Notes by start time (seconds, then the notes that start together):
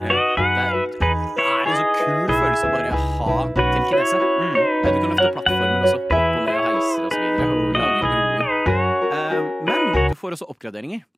Already playing: F#2
0.10 D#4 F#4 B4 D#5
0.37 F#2 D#4 F#4 G#4 B4 F#5
0.73 D#4 F#4 B4
1.00 E2 D#4 G#4 B4
1.36 E4 B4 C#5
1.65 D#4 E4 G#4 B4 D#5
2.00 D#4 E4 B4
2.28 B1 E4 G#4 B4 E5
2.63 D#2 E4 B4
2.91 C#2 D#4 E4 G#4 B4
3.26 B1 D#4 E4 B4
3.56 B1 C#4 F#4 B4 C#5
3.60 F#4
3.92 C#4 E4 F#4 C#5
4.20 C#4 F#4 B4 C#5
4.55 C#4 D#4 F#4 B4 C#5
4.83 F#2 C#4 F#4 B4 C#5
5.18 C#4 F#4 A#4 C#5 F#5
5.46 F#2 C#4 F#4 B4 C#5 F#5
5.83 C#4 F#4 C#5
6.10 E2 E4 G#4 B4 E5
6.46 E4 G#4 C#5 E5
6.74 E4 G#4 B4 E5
6.97 B4
7.11 D#4 G#4 B4
7.37 B1 G#4 B4
7.74 E4 F#4 G#4 D#5
8.01 B1 E4 G#4 B4 D#5
8.38 D#4 G#4 B4
8.66 F#2 C#4 F#4 G#4 A#4 C#5
9.02 C#4 F#4 A#4
9.29 C#4 F#4 G#4 A#4
9.66 C#4 D#4 F#4 B4
9.93 C#2 C#4 F#4 G#4 A#4 C#5